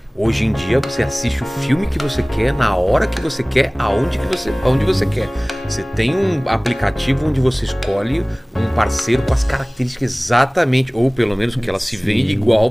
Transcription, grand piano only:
0.54 0.75 C#4 medium
0.54 0.75 F4 medium
0.54 0.75 G#4 medium
0.54 0.75 C#5 medium
0.83 1.25 C#4 medium
0.83 1.25 F4 medium
0.83 1.26 G#4 medium
0.83 1.26 C#5 loud
1.41 1.84 C#4 medium
1.41 1.84 F4 medium
1.41 1.84 G#4 medium
1.41 1.84 A#4 medium
2.00 2.21 C#4 medium
2.00 2.21 F4 medium
2.00 2.21 G#4 medium
2.00 2.21 D#5 medium
2.29 2.58 C#4 medium
2.29 2.58 F4 medium
2.29 2.58 G#4 medium
2.29 2.58 A#4 medium
3.02 3.65 C#4 medium
3.02 3.65 F4 medium
3.02 3.65 A#4 medium
3.02 3.65 C5 medium
3.89 4.10 C#4 medium
3.89 4.10 F4 medium
3.89 4.10 A#4 medium
3.89 4.11 C5 loud
4.04 4.31 D#5 medium
4.18 4.39 C#4 medium
4.18 4.39 F4 medium
4.18 4.40 A#4 medium
4.18 4.40 C5 medium
4.33 4.60 F5 medium
4.48 4.61 C#4 medium
4.48 4.61 F4 medium
4.48 4.62 A#4 medium
4.48 4.62 C5 loud
4.62 5.09 C#4 medium
4.62 5.09 F4 medium
4.62 5.09 G#4 medium
4.62 5.09 C#5 loud
4.62 4.89 A#5 medium
5.20 5.41 C#4 medium
5.20 5.41 F4 medium
5.20 5.42 G#4 medium
5.20 5.42 C#5 medium
5.49 5.92 C#4 loud
5.49 5.92 F4 medium
5.49 5.92 G#4 medium
5.49 5.92 C#5 loud
6.08 6.50 C#4 medium
6.08 6.50 F4 medium
6.08 6.50 G#4 medium
6.08 6.50 C#5 medium
6.66 6.87 C#4 medium
6.66 6.87 F4 medium
6.66 6.87 G#4 medium
6.66 6.87 C#5 medium
6.95 7.24 C#4 medium
6.95 7.24 F4 medium
6.95 7.24 G#4 medium
6.95 7.25 C5 medium
7.68 8.31 C#4 medium
7.68 8.31 F#4 medium
7.68 8.31 A4 medium
7.68 8.31 C#5 medium
8.55 8.76 C#4 medium
8.55 8.77 F#4 medium
8.55 8.77 A4 medium
8.55 8.77 C#5 loud
8.85 9.06 C#4 medium
8.85 9.06 F#4 medium
8.85 9.06 A4 medium
8.85 9.06 C#5 medium
9.14 9.27 C#4 medium
9.14 9.28 F#4 medium
9.14 9.28 A4 medium
9.14 9.27 C#5 loud
9.29 9.55 C#4 medium
9.29 9.55 F4 medium
9.29 9.55 G#4 medium

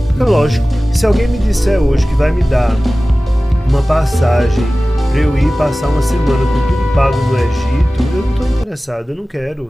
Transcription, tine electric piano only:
0.00 1.53 D4 medium
0.00 1.55 F4 medium
0.00 1.56 A4 medium
0.00 1.53 B4 medium
0.00 2.00 D5 medium
1.53 1.93 D4 loud
1.53 1.94 F4 loud
1.53 1.94 A4 medium
1.53 1.95 B4 loud
1.95 4.92 C4 medium
1.95 4.93 E5 medium
1.99 4.95 G4 medium
1.99 4.96 B5 medium
4.96 5.36 C4 medium
4.96 5.37 E4 medium
4.96 5.37 G4 medium
4.96 5.38 C5 medium
5.37 8.35 C4 medium
5.37 8.36 E4 medium
5.42 8.38 G4 medium
5.42 8.39 B5 medium
8.39 8.63 C4 medium
8.39 8.63 E4 medium
8.39 8.63 G4 medium
8.39 8.63 C5 medium

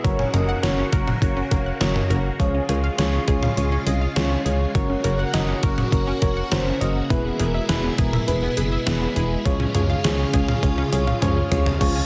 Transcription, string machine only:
0.04 2.37 C#3 medium
0.04 2.37 A#3 medium
0.04 2.37 F#4 medium
2.40 7.06 C#3 medium
2.40 4.73 G#3 medium
2.40 4.73 F4 medium
4.75 7.08 A#3 medium
4.75 7.08 F#4 medium
7.10 9.43 B2 medium
7.10 11.77 G#3 medium
7.10 9.43 E4 medium
9.45 11.79 C#3 medium
9.45 11.78 F4 medium
11.81 12.05 C#3 medium
11.81 12.05 G#3 medium
11.81 12.05 F4 medium

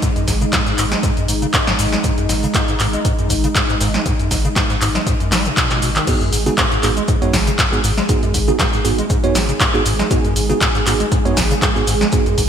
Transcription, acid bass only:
0.02 0.10 G#2 loud
0.16 0.26 F#2 loud
0.28 0.32 G#2 medium
0.41 0.45 C#3 loud
0.53 0.60 G#2 medium
0.67 0.73 G#2 medium
0.78 0.85 G#2 loud
0.92 0.98 G#3 medium
1.03 1.11 G#2 loud
1.17 1.26 F#2 loud
1.28 1.33 G#2 medium
1.42 1.46 C#3 loud
1.54 1.61 G#2 medium
1.67 1.74 G#2 medium
1.79 1.86 G#2 loud
1.93 1.99 G#3 medium
2.04 2.12 G#2 loud
2.18 2.27 F#2 loud
2.29 2.34 G#2 medium
2.43 2.47 C#3 loud
2.55 2.62 G#2 medium
2.68 2.75 G#2 medium
2.80 2.87 G#2 loud
2.93 3.00 G#3 medium
3.05 3.12 G#2 loud
3.19 3.28 F#2 loud
3.30 3.35 G#2 medium
3.44 3.48 C#3 loud
3.55 3.63 G#2 medium
3.69 3.75 G#2 medium
3.81 3.88 G#2 loud
3.94 4.01 G#3 medium
4.06 4.13 G#2 loud
4.19 4.29 F#2 loud
4.31 4.35 G#2 medium
4.45 4.48 C#3 loud
4.56 4.64 G#2 medium
4.70 4.76 G#2 medium
4.81 4.89 G#2 loud
4.95 5.01 G#3 medium
5.06 5.14 G#2 loud
5.20 5.33 F#2 loud
5.32 5.47 G#3 medium
5.45 5.52 B2 loud
5.57 5.68 B2 medium
5.71 5.80 B2 medium
5.82 5.90 B2 medium
5.96 6.05 D#3 medium
6.07 6.15 G#2 loud
6.21 6.31 F#2 loud
6.33 6.37 G#2 medium
6.46 6.50 C#3 loud
6.58 6.65 G#2 medium
6.72 6.78 G#2 medium
6.83 6.91 G#2 loud
6.97 7.03 G#3 medium
7.08 7.16 G#2 loud
7.22 7.31 F#2 loud
7.33 7.38 G#2 medium
7.47 7.51 C#3 loud
7.59 7.66 G#2 medium
7.72 7.79 G#2 medium
7.84 7.91 G#2 loud
7.98 8.04 G#3 medium
8.09 8.17 G#2 loud
8.23 8.32 F#2 loud
8.34 8.39 G#2 medium
8.48 8.52 C#3 loud
8.60 8.67 G#2 medium
8.73 8.80 G#2 medium
8.85 8.92 G#2 loud
8.98 9.05 G#3 medium
9.10 9.17 G#2 loud
9.24 9.33 F#2 loud
9.35 9.40 G#2 medium
9.49 9.53 C#3 loud
9.60 9.68 G#2 medium
9.74 9.80 G#2 medium
9.85 9.93 G#2 loud
9.99 10.06 G#3 medium
10.11 10.18 G#2 loud
10.24 10.34 F#2 loud
10.36 10.40 G#2 medium
10.50 10.53 C#3 loud
10.61 10.69 G#2 medium
10.75 10.81 G#2 medium
10.86 10.94 G#2 loud
11.00 11.06 G#3 medium
11.12 11.19 G#2 loud
11.25 11.35 F#2 loud
11.37 11.41 G#2 medium
11.51 11.54 C#3 loud
11.62 11.70 G#2 medium
11.76 11.82 G#2 medium
11.87 11.95 G#2 loud
12.01 12.07 G#3 medium
12.12 12.20 G#2 loud
12.26 12.36 F#2 loud
12.38 12.42 G#2 medium

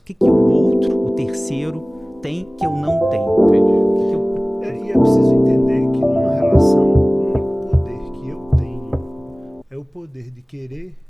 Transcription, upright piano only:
0.21 3.34 G3 medium
0.21 3.35 B3 medium
0.21 3.36 C4 medium
0.26 3.37 E4 medium
0.26 2.59 A4 medium
2.61 2.85 G5 medium
2.87 3.00 E5 medium
3.01 3.25 C5 medium
3.27 3.42 A4 medium
3.37 4.93 G3 medium
3.37 4.94 A#3 medium
3.37 4.95 D4 medium
3.42 4.96 F4 medium
3.42 4.96 A4 medium
4.94 6.51 C3 medium
4.94 6.50 G3 medium
4.94 6.52 A#3 medium
4.94 6.52 D4 medium
5.00 6.53 E4 medium
5.00 6.54 A4 medium
6.02 6.15 D5 medium
6.16 6.40 E5 medium
6.42 6.79 D5 medium
6.52 9.62 G3 medium
6.52 9.62 C4 medium
6.52 9.62 D4 medium
6.57 9.62 F4 medium
6.57 9.62 A4 medium

